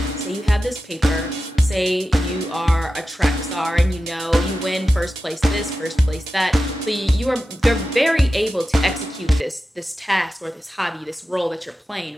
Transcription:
0.07 closed hi-hat
0.21 closed hi-hat
0.35 closed hi-hat
0.48 kick, closed hi-hat
0.62 closed hi-hat
0.76 closed hi-hat
0.91 closed hi-hat
1.03 kick, snare, clap
1.05 clap
1.18 closed hi-hat
1.32 open hi-hat
1.45 closed hi-hat
1.58 kick, closed hi-hat
1.72 closed hi-hat
1.86 closed hi-hat
2.00 closed hi-hat
2.13 kick, snare, clap
2.15 clap
2.27 closed hi-hat
2.41 closed hi-hat
2.54 closed hi-hat
2.68 kick, closed hi-hat
2.82 closed hi-hat
2.95 closed hi-hat
3.10 closed hi-hat
3.23 kick, snare, clap
3.25 clap
3.37 closed hi-hat
3.51 closed hi-hat
3.65 closed hi-hat
3.78 kick, closed hi-hat
3.92 closed hi-hat
4.06 closed hi-hat
4.20 closed hi-hat
4.33 kick, snare, clap
4.48 closed hi-hat
4.61 closed hi-hat
4.75 closed hi-hat
4.88 kick, closed hi-hat
5.02 closed hi-hat
5.16 closed hi-hat
5.30 closed hi-hat
5.43 kick, snare, clap
5.46 clap
5.58 closed hi-hat
5.72 closed hi-hat
5.85 closed hi-hat
5.99 kick, closed hi-hat
6.13 closed hi-hat
6.26 closed hi-hat
6.40 closed hi-hat
6.54 kick, snare, clap
6.56 clap
6.68 closed hi-hat
6.82 closed hi-hat
6.95 closed hi-hat
7.09 kick, closed hi-hat
7.22 closed hi-hat
7.36 closed hi-hat
7.51 closed hi-hat
7.64 kick, snare, clap
7.66 clap
7.78 closed hi-hat
7.92 closed hi-hat
8.06 closed hi-hat
8.19 kick, closed hi-hat
8.33 closed hi-hat
8.47 closed hi-hat
8.60 closed hi-hat
8.74 kick, snare, clap
8.88 closed hi-hat
9.01 closed hi-hat
9.15 closed hi-hat
9.29 kick, snare

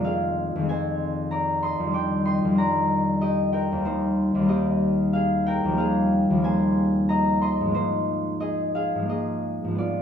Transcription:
Already playing: F2 D#3 G#3 F4
0.01 C4 F5
0.06 G#4
0.56 F2 D#3
0.62 G#3 C4
0.69 C5 G#5
1.31 D5 A#5
1.63 D#5 C6
1.80 F2 D#3
1.87 G3 D4
1.94 G5 D6
2.25 D#5 C6
2.44 F2 D#3
2.51 G3 D4
2.58 D5 A#5
3.21 G4 D#5
3.53 A#4 G5
3.72 D#2 D#3
3.78 G3 A#3
3.85 D#4 C5
4.35 D#2 D#3
4.42 G3 A#3
4.49 G4 D#5
5.13 G#4 F5
5.46 A#4 G5
5.65 D#2 F3
5.71 G3 A#3
5.78 G#4 F5
6.30 D#2 F3
6.37 G3 A#3
6.44 C5 G#5
7.09 D#5 A#5
7.41 D#5 C6
7.61 G#2 F3
7.68 G#3 A#3
7.75 D#4 C5
8.40 G#4 D#5
8.75 G#4 F5
8.95 G#2 F3
9.02 G#3 A#3
9.09 G#4 D#5
9.64 G#2 F3
9.71 G#3 B3
9.78 F4 D5

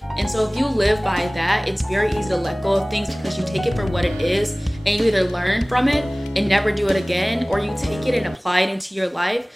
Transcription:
Already playing: G1 C#3 F3 G3 C4 F5 G5 A#5
0.10 A#5
0.21 G#1 F#3 A3 C4 G#5, kick, closed hi-hat
0.54 A5, closed hi-hat
0.85 G#5, kick, closed hi-hat
1.03 F#5
1.16 C2 G#5, snare, closed hi-hat
1.49 F#5, closed hi-hat
1.80 C2, kick, closed hi-hat
1.84 A5
2.00 G#5
2.12 C#2 E3 F#3 B3 D#4, kick, closed hi-hat
2.16 G#5
2.32 F#5
2.44 D#5, closed hi-hat
2.64 E5
2.75 closed hi-hat
2.79 F#5
2.94 E5
3.08 D#2, snare
3.24 D#5, snare
3.39 C#5, high tom
3.56 F#5, mid tom
3.72 G1 E3 F#3 B3 D#4, mid tom
3.87 floor tom
4.01 G#1 G#2 C#4 D#4 F#4 G#4, kick, crash
4.07 D#5
4.36 ride
4.67 kick, ride
4.98 B1, snare, ride
5.29 ride
5.61 C2, kick, ride
5.90 C#3 C#4 E4 G#4 B4, kick, ride
5.94 C#2 E5
6.26 ride
6.58 ride
6.89 E2, snare, ride
7.19 E4 C#5, ride
7.35 G#4 E5
7.52 D2 F#5, ride
7.68 B4 G#5
7.82 D#2 D#3 C#4 D#4 F4 A#4, kick, ride
7.87 G4 D#5
8.16 ride

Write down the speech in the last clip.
And so if you live by that, it's very easy to let go of things because you take it for what it is and you either learn from it and never do it again or you take it and apply it into your life